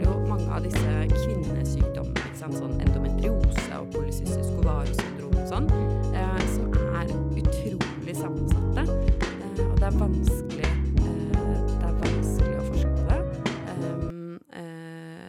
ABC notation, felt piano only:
X:1
M:4/4
L:1/16
Q:"Swing 16ths" 1/4=85
K:C#dor
V:1 name="Felt piano"
G6 ^B2 z2 c z4 z | z2 c4 A4 B2 z4 | G6 ^B2 z2 c z4 z | z2 c4 A4 B2 z4 |
G6 ^B2 z2 c z4 z |]